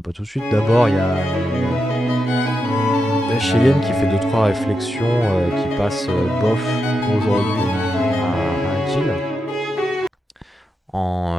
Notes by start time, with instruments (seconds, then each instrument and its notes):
0.39 cello C#3, viola C#4, violin G#4 G#5
0.58 viola E4, violin C#5
0.68 violin F#5
0.77 viola C#4, violin G#4
0.94 viola E4, violin C#5 E5
1.14 viola C#4, violin G#4 D#5
1.33 viola E4, violin C#5
1.52 cello B2, viola B3, violin G#4 D#5
1.63 violin B4
1.70 viola D#4, violin B4 E5
1.89 viola B3, violin G#4 D#5
2.07 viola D#4, violin B4 D#5
2.26 viola B3, violin G#4 F#5
2.45 viola D#4, violin B4 G#5
2.65 cello A2, viola C#4, violin A4 B5
2.94 violin A5
3.03 cello G#2
3.22 violin G#5
3.40 cello F#2, viola C#4, violin A4 F#5
3.50 violin E5
3.60 violin D#5
3.79 cello G#2, viola C#4, violin G#4 E5
4.19 violin A4
4.48 violin G#4
4.57 cello G#2, viola C4
4.76 violin F#4
4.94 cello C#3, viola E4, violin G#4 G#5
5.22 violin F#5
5.33 viola D#4, violin G#4
5.51 viola C#4, violin E5
5.71 viola C#4, violin D#5
5.89 violin C#5
6.08 cello B2, viola D#4, violin B4 D#5
6.18 violin B4
6.27 violin E5
6.45 viola D#4, violin G#4 D#5
6.64 violin D#5
6.83 viola D#4, violin F#5
7.02 violin G#5
7.21 cello A2, violin A4 A5
7.30 violin B5
7.37 violin C#6
7.57 cello F#2, viola C#4, violin A4 A5
7.67 violin G#5
7.75 violin F#5
7.93 cello G#2, viola C4, violin G#4 E5
8.13 violin D#5
8.31 cello C#3, viola E4, violin G#4 C#5
8.73 viola F#4
9.00 viola E4
9.30 viola D#4
9.48 violin G#4, cello G#4, viola G#4
9.77 violin F#4, cello F#4, viola F#4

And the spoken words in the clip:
pas tout de suite. D'abord, il y a, y a une. y a Cheyenne qui fait deux, trois réflexions euh, qui passent euh, bof aujourd'hui à, à Jill. En,